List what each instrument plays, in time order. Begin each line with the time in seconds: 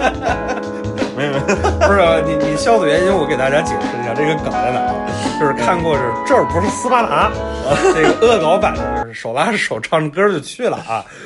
Already playing: analog synth bass A#1, tine electric piano F3 C4 D4 D#4 E4 A4
0.14 kick, maracas
0.27 analog synth bass A1, tine electric piano G#3 C#4 D#4 E4 B4, kick, closed hi-hat, maracas
0.50 maracas
0.63 analog synth bass A2, closed hi-hat, maracas
0.84 analog synth bass A2, kick, maracas
0.98 finger snap, snare, closed hi-hat, maracas
1.20 maracas
1.33 analog synth bass E2, tine electric piano G#3 C#4 D#4 E4, closed hi-hat
1.37 tine electric piano B4
1.54 analog synth bass E2, kick, maracas
1.68 kick, closed hi-hat, maracas
1.90 maracas
2.03 analog synth bass C#2, tine electric piano C4 D#4 E4 G#4, kick, closed hi-hat
2.07 tine electric piano C#4 A4, soft synth lead C#5
2.25 maracas
2.40 analog synth bass A1, finger snap, snare, closed hi-hat, maracas
2.61 kick, maracas
2.73 tine electric piano G#3 C#4 D#4 E4 G#4, closed hi-hat, maracas
2.96 analog synth bass G1, kick, maracas
3.09 analog synth bass G#1, tine electric piano G#3 B3 D#4 F#4 B4, kick, closed hi-hat, maracas
3.13 soft synth lead G#5
3.31 maracas
3.45 horn section B3 D#4 F#4, closed hi-hat, maracas
3.67 analog synth bass A1, kick, maracas
3.81 finger snap, snare, closed hi-hat, maracas
4.03 maracas
4.14 tine electric piano G#3 B3 D#4 F#4 C#5, closed hi-hat
4.19 analog synth bass A1
4.37 analog synth bass A1, kick, maracas
4.51 horn section G#3 B3 D#4, soft synth lead F#5, closed hi-hat, maracas
4.73 maracas
4.86 analog synth bass G#1, tine electric piano G#3 B3 D#4 F#4 G#4, kick, closed hi-hat
4.91 soft synth lead G#5
5.08 analog synth bass G#2, maracas
5.22 analog synth bass G1, tine electric piano G3 A#3 D4 F4 A4, soft synth lead A5, finger snap, snare, closed hi-hat, maracas
5.44 maracas
5.58 soft synth lead A#5, closed hi-hat, maracas
5.79 kick, maracas
5.93 analog synth bass F#1, tine electric piano F#3 A3 C#4 E4 G#4, kick, closed hi-hat, maracas
5.97 soft synth lead B5
6.15 maracas
6.28 analog synth bass F#2, horn section A3 C#4 E4, closed hi-hat, maracas
6.50 analog synth bass F#2, kick, maracas
6.64 finger snap, snare, closed hi-hat, maracas
6.85 horn section A3 C#4 F#4, maracas
6.99 analog synth bass C#2, tine electric piano F#3 A3 C#4 E4 A#4, closed hi-hat
7.09 tine electric piano B4
7.20 analog synth bass C#2, horn section A3 C#4 F#4, kick, maracas
7.34 horn section A3 C#4 E4, kick, closed hi-hat, maracas
7.55 maracas
7.68 analog synth bass A1, tine electric piano F#3 A3 C#4 E4 F#4, horn section A3 C#4 F#4, soft synth lead D#5, kick, closed hi-hat
7.91 maracas
8.06 analog synth bass F#1, finger snap, snare, closed hi-hat, maracas
8.26 kick, maracas
8.41 tine electric piano E3 A#3 C#4 D#4 G#4, closed hi-hat, maracas
8.61 analog synth bass A#1, kick, maracas
8.75 analog synth bass B1, tine electric piano F#3 B3 C#4 D#4, kick, closed hi-hat, maracas
8.79 tine electric piano A4, soft synth lead G#5
8.96 maracas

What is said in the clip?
没有没有，不是你你笑的原因，我给大家解释一下，这个梗在哪儿啊？就是看过是这儿不是斯巴达，这个恶搞版的，就是手拉着手唱着歌就去了啊，